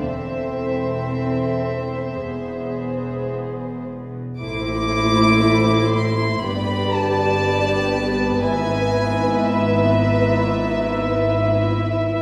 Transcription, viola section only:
\new Staff \with { instrumentName = "Viola section" } { \time 4/4 \key a \minor \tempo 4 = 60 << { a'2 gis'2 | e'2 g'2 | e'1 | } \\ { c'2 b2 | a2 b2~ | b1 | } >> }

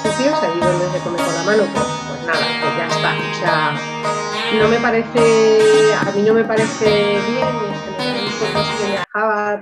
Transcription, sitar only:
\new Staff \with { instrumentName = "Sitar" } { \time 4/4 \tempo 4 = 106 << { r8 ees'8 r8 ees'8 r8 ees'8 r4 | r8 ees'8 r8 ees'8 r8 ees'8 r4 | ees'8 r2 ees'8 r4 | r8 ees'8 ees'8 ees'8 ces'16 bes16 aes16 ges16 bes16 aes16 ges16 f16 | } \\ { ees'4 des'4 des'4 ces'4 | bes4 aes4 bes4 aes8 bes8~ | bes8 r8 des'8. ees'16 ees'4. des'8 | bes4. r2 r8 | } >> }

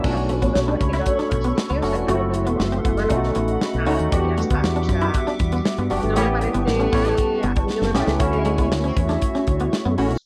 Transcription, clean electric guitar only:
\new Staff \with { instrumentName = "Clean electric guitar" } { \time 4/4 \key b \minor \tempo 4 = 118 r8 a16 b16 r16 d'16 r16 e'16 r16 d'16 r16 b16 r16 b16 d'16 r16 | fis'16 r8 b16 r16 c'16 b16 r8. b16 r8. dis'16 r16 | r8 a16 b16 r16 d'16 r16 e'16 r16 d'16 r16 b16 r16 b16 d'16 r16 | a16 r8 b16 r16 cis'16 b16 r8. b16 r8. cis'16 r16 |
r8 a16 b16 r16 cis'16 r16 d'16 r16 cis'16 r16 b16 r16 b16 cis'16 r16 | }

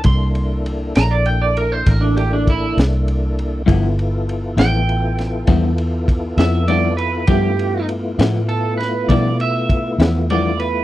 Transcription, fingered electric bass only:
\new Staff \with { instrumentName = "Fingered electric bass" } { \clef bass \time 12/8 \key g \mixolydian \tempo 4. = 66 c,4. bes,,4. a,,4. c,4. | g,,4. a,,4. e,4. f,4. | g,4. a,4. b,4. e,4. | }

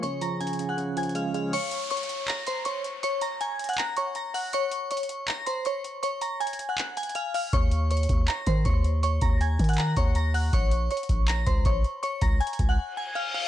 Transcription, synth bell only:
\new Staff \with { instrumentName = "Synth bell" } { \time 4/4 \key ges \lydian \tempo 4 = 160 <des'' des'''>8 <bes'' bes'''>8 <aes'' aes'''>8. <ges'' ges'''>16 r8 <aes'' aes'''>8 <f'' f'''>8 <f'' f'''>8 | <des'' des'''>4 <des'' des'''>4 <bes'' bes'''>8 <c'' c'''>8 <des'' des'''>8 r8 | <des'' des'''>8 <bes'' bes'''>8 <aes'' aes'''>8. <ges'' ges'''>16 <bes'' bes'''>8 <des'' des'''>8 <bes'' bes'''>8 <ges'' ges'''>8 | <des'' des'''>4 <des'' des'''>4 <bes'' bes'''>8 <c'' c'''>8 <des'' des'''>8 r8 |
<des'' des'''>8 <bes'' bes'''>8 <aes'' aes'''>8. <ges'' ges'''>16 r8 <aes'' aes'''>8 <f'' f'''>8 <f'' f'''>8 | <des'' des'''>4 <des'' des'''>4 <bes'' bes'''>8 <c'' c'''>8 <des'' des'''>8 r8 | <des'' des'''>8 <bes'' bes'''>8 <aes'' aes'''>8. <ges'' ges'''>16 <bes'' bes'''>8 <des'' des'''>8 <bes'' bes'''>8 <ges'' ges'''>8 | <des'' des'''>4 <des'' des'''>4 <bes'' bes'''>8 <c'' c'''>8 <des'' des'''>8 r8 |
<des'' des'''>8 <bes'' bes'''>8 <aes'' aes'''>8. <ges'' ges'''>16 r8 <aes'' aes'''>8 <f'' f'''>8 <f'' f'''>8 | }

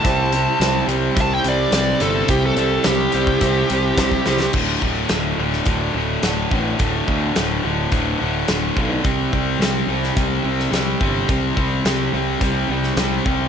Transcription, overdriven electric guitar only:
\new Staff \with { instrumentName = "Overdriven electric guitar" } { \clef bass \time 4/4 \key c \lydian \tempo 4 = 107 <c g c'>8 <c g c'>8 <c g c'>8 <c g c'>8 <c g c'>8 <c g c'>8 <c g c'>8 <c g c'>8 | <c g c'>8 <c g c'>8 <c g c'>8 <c g c'>8 <c g c'>8 <c g c'>8 <c g c'>8 <c g c'>8 | <d, a, d>8 <d, a, d>8 <d, a, d>8 <d, a, d>8 <d, a, d>8 <d, a, d>8 <d, a, d>8 <d, a, d>8 | <d, a, d>8 <d, a, d>8 <d, a, d>8 <d, a, d>8 <d, a, d>8 <d, a, d>8 <d, a, d>8 <d, a, d>8 |
<c g c'>8 <c g c'>8 <c g c'>8 <c g c'>8 <c g c'>8 <c g c'>8 <c g c'>8 <c g c'>8 | <c g c'>8 <c g c'>8 <c g c'>8 <c g c'>8 <c g c'>8 <c g c'>8 <c g c'>8 <c g c'>8 | }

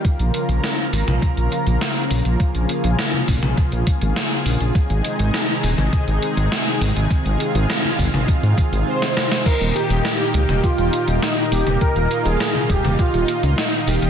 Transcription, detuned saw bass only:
\new Staff \with { instrumentName = "Detuned saw bass" } { \clef bass \time 4/4 \key bes \dorian \tempo 4 = 102 r16 bes,,16 r16 bes,,16 r8 aes,,16 bes,,16 r16 bes,,16 r16 bes,,16 r8 bes,,16 bes,,16 | r16 bes,,16 r16 bes,,16 r8 bes,,16 bes,,16 r16 bes,,16 r16 aes,,16 r8 bes,,16 bes,,16 | r16 aes,,16 r16 aes,,16 r8 ees,,16 aes,,16 r16 aes,,16 r16 aes,,16 r8 aes,,16 aes,,16 | r16 aes,,16 r16 aes,,16 r8 aes,,16 aes,,16 r16 aes,16 r16 aes,,16 r4 |
r16 ees,,16 r16 ees,,16 r8 des,16 ees,,16 r16 ees,,16 r16 ees,,16 r8 ees,,16 ees,,16 | r16 ees,,16 r16 ees,,16 r8 ees,,16 ees,,16 r16 ees,,16 r16 des,16 r8 ees,,16 ees,,16 | }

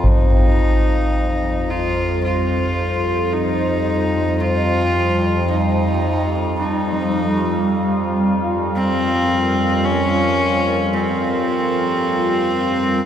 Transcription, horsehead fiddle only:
\new Staff \with { instrumentName = "Horsehead fiddle" } { \time 4/4 \key c \phrygian \tempo 4 = 55 ees'4. f'8 f'4 ees'4 | f'4 ees'4 ees'4. r8 | c'4 des'4 c'2 | }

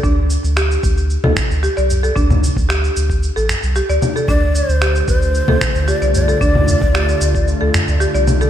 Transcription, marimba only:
\new Staff \with { instrumentName = "Marimba" } { \time 4/4 \key d \minor \tempo 4 = 113 d'4 g'16 r4 a'16 r8 g'16 d''8 a'16 | d'4 g'16 r4 a'16 r8 g'16 d''8 a'16 | d'4 g'16 r4 a'16 r8 g'16 d''8 a'16 | d'4 g'16 r4 a'16 r8 g'16 d''8 a'16 | }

